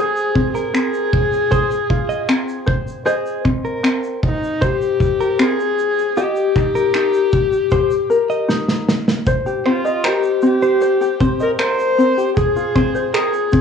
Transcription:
Already playing: G#4 C5
0.16 shaker
0.35 C4, kick
0.53 G#4 A#4, shaker
0.74 C4, finger snap, shaker
0.93 shaker
1.13 kick
1.33 shaker
1.51 G#4 C5, kick, shaker
1.71 shaker
1.90 F4, kick
2.09 D#5, shaker
2.29 C4, finger snap, shaker
2.49 shaker
2.67 C5, kick
2.88 shaker
3.06 G#4 C5 D#5, shaker
3.26 shaker
3.45 C4, finger snap, kick, shaker
3.65 A#4, shaker
3.84 C4, finger snap, shaker
4.03 shaker
4.23 D#4, kick
4.43 shaker
4.61 G4 C5, kick, shaker
4.82 shaker
5.00 kick, shaker
5.20 A#4, shaker
5.39 C4 G#4, finger snap, shaker
5.59 shaker
5.79 shaker
5.98 shaker
6.17 G4 D#5, shaker
6.36 shaker
6.55 D#4, finger snap, kick, shaker
6.75 A#4, shaker
6.94 D#4, finger snap, shaker
7.13 shaker
7.32 kick, shaker
7.52 shaker
7.71 G4 C5, kick, shaker
7.91 shaker
8.10 A#4, shaker
8.30 D#5, shaker
8.49 D#4, snare
8.68 snare
8.88 snare
9.08 snare
9.27 C5, kick, shaker
9.46 G4, shaker
9.66 C4 F4 C5, finger snap
9.85 D#5, shaker
10.04 G4 A#4 C5, finger snap, shaker
10.23 shaker
10.42 C4 G4, shaker
10.62 G4 C5, shaker
10.81 C5, shaker
11.01 G4, shaker
11.20 C4 C5, kick, shaker
11.40 A#4 D#5, shaker
11.59 A#4 C5, finger snap, shaker
11.79 shaker
11.98 C4, shaker
12.17 G4, shaker
12.37 G#4, kick, shaker
12.56 F4, shaker
12.75 C4 C5, finger snap, kick, shaker
12.95 C5, shaker
13.14 G#4 A#4, finger snap, shaker
13.33 shaker
13.52 C4, kick, shaker

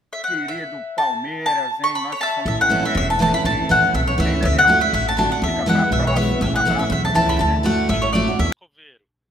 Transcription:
0.13 E5
0.24 F#5
0.48 E5
0.98 A5
1.46 A5
1.84 C#6
1.95 B5
2.12 C#5
2.21 E5 A5
2.46 A1 A2 E5
2.61 F#5
2.69 E3 A3 C#4 E4
2.83 C#4 E4 E5
2.95 E1 E2 E5
3.10 A5
3.19 E3 A3 C#4 E4 A5
3.33 C#4 E4 B5
3.45 A1 A2 A5
3.69 A1 E3 A3 C#4 E4 F#5
3.82 C#4 E4
3.94 B1 E2 E5
4.07 C#5
4.18 C#2 E3 A3 C#4 E4 E5
4.43 D2 D3 E5
4.59 F#5
4.67 D3 A3 D4 F#4
4.81 D4 F#4 E5
4.93 A1 A2 E5
5.09 A5
5.17 D3 A3 D4 F#4 A5
5.29 D4 F#4 F#5
5.42 E2 E5
5.66 E3 G#3 B3 E4 F#5
5.79 B3 E4
5.91 B1 B2 E5
6.07 C#5
6.15 E3 G#3 B3 E4 E5
6.28 B3 E4
6.41 A1 A2 E5
6.56 F#5
6.65 E3 A3 C#4 E4
6.78 C#4 E4 E5
6.90 B1 E2 E5
7.05 A5
7.14 C#2 E3 A3 C#4 E4 A5
7.29 B5
7.39 D2 D3 A5
7.63 D3 A3 D4 F#4 F#5
7.89 A1 A2 E5
8.02 C#5
8.13 D3 A3 D4 F#4 D5
8.28 D4 F#4
8.39 E2 E5

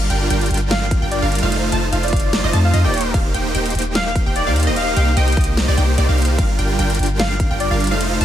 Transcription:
0.10 G1 G3 D4 F4 A#4 G5, closed hi-hat
0.30 G1 G3 D4 F4 A#4 G5, closed hi-hat
0.41 closed hi-hat
0.46 closed hi-hat
0.51 G1 G3 D4 F4 A#4 G5, closed hi-hat
0.54 closed hi-hat
0.57 closed hi-hat
0.71 F5, snare, closed hi-hat, crash
0.82 F5
0.91 kick, closed hi-hat
1.02 G1 G3 D4 F4 A#4 G5
1.11 D5, closed hi-hat
1.22 G1 G3 D4 F4 A#4 F5
1.32 closed hi-hat
1.35 closed hi-hat
1.38 closed hi-hat
1.43 F1 A3 D#4 F4 C5 F5
1.52 closed hi-hat, crash
1.72 F1 A3 D#4 F4 C5 A5, closed hi-hat
1.93 F1 A3 D#4 F4 C5 F5, closed hi-hat
2.03 D5, closed hi-hat
2.08 closed hi-hat
2.13 F1 A3 D#4 F4 C5 F5, kick, closed hi-hat
2.16 closed hi-hat
2.20 closed hi-hat
2.33 snare, closed hi-hat, crash
2.44 F1 A3 D#4 F4 C5 D#5
2.53 F2 A3 D#4 F4 C5 A5, closed hi-hat
2.64 F5
2.74 F2 A3 D#4 F4 C5 D#5, closed hi-hat
2.85 D#1 A#3 D#4 G4 C5 D5 G5
2.94 closed hi-hat
2.98 closed hi-hat
3.01 closed hi-hat
3.14 D#1 A#3 D#4 G4 C5 F5, kick, closed hi-hat, crash
3.34 D#1 A#3 D#4 G4 C5 G5, closed hi-hat
3.55 D#1 A#3 D#4 G4 C5 G5, closed hi-hat
3.66 closed hi-hat
3.70 closed hi-hat
3.75 D#1 A#3 D#4 G4 C5 G5, closed hi-hat
3.79 closed hi-hat
3.82 closed hi-hat
3.95 F5, snare, closed hi-hat, crash
4.06 F5
4.15 kick, closed hi-hat
4.26 D#1 A#3 D#4 G4 C5 G5
4.36 D5, closed hi-hat
4.47 D#2 A#3 D#4 G4 C5 F5
4.56 closed hi-hat
4.60 closed hi-hat
4.63 closed hi-hat
4.67 D#1 A#3 D#4 G4 C5 D#5
4.76 F5, closed hi-hat, crash
4.97 C2 A#3 D#4 G4 C5 G5, closed hi-hat
5.17 C2 A#3 D#4 G4 C5 D#5 G5, closed hi-hat
5.28 G5, closed hi-hat
5.32 closed hi-hat
5.37 C2 A#3 D#4 G4 C5 D#5, kick, closed hi-hat
5.41 closed hi-hat
5.44 closed hi-hat
5.57 snare, closed hi-hat, crash
5.68 C2 A#3 D#4 G4 C5 D5
5.78 C2 A#3 D#4 G4 C5 G5, closed hi-hat
5.98 C2 A#3 D#4 G4 C5 D5, closed hi-hat
6.09 C2 A#3 D#4 G4 C5 F5
6.18 closed hi-hat, open hi-hat
6.25 closed hi-hat
6.38 G1 G3 D4 F4 A#4 F5, kick, closed hi-hat, crash
6.59 G1 G3 D4 F4 A#4 G5, closed hi-hat
6.79 G1 G3 D4 F4 A#4 G5, closed hi-hat
6.90 closed hi-hat
6.95 closed hi-hat
6.99 G1 G3 D4 F4 A#4 G5, closed hi-hat
7.03 closed hi-hat
7.06 closed hi-hat
7.20 F5, snare, closed hi-hat, crash
7.30 F5
7.40 kick, closed hi-hat
7.51 G1 G3 D4 F4 A#4 G5
7.60 D5, closed hi-hat
7.71 G1 G3 D4 F4 A#4 F5
7.80 closed hi-hat
7.84 closed hi-hat
7.87 closed hi-hat
7.91 F1 A3 D#4 F4 C5 F5
8.01 closed hi-hat, crash
8.21 F1 A3 D#4 F4 C5 A5, closed hi-hat

